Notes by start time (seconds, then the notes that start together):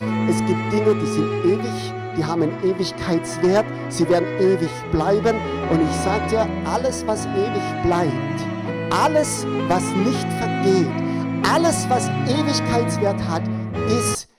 Already playing: A2 A3
0.09 F#4 A4
0.82 G#4
1.59 F#4
2.38 B2 G#3 E4
3.21 B3
3.63 C#4
4.04 D#4 B4
4.45 B3
4.66 A4
4.84 E2 E3 C#4 G#4
5.23 A4
5.44 G#4
5.61 D3 F#4
6.39 F#3 B3 E4
6.75 E3
7.13 A2 D#3 C#4 F#4
7.52 D#4
7.89 C#3 E4
8.29 F#3
8.65 E3 C#4 B4
9.23 A4
9.40 E3 C4 G#4
9.59 C5
9.79 A4
9.99 G#4
10.14 C#4 F#4
10.51 C4
10.88 C4 E4
11.42 G#4
11.60 A2 F#3 C#4 F#4
11.94 C#3
12.30 D#3 B3 D#4
12.65 E3
13.01 F#3 A3
13.72 E2 G#2 B3 G#4
13.91 G#2
14.07 B2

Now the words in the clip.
Es gibt Dinge, die sind ewig, die haben einen Ewigkeitswert, sie werden ewig bleiben. Und ich sage dir, alles, was ewig bleibt, alles, was nicht vergeht, alles, was Ewigkeitswert hat, ist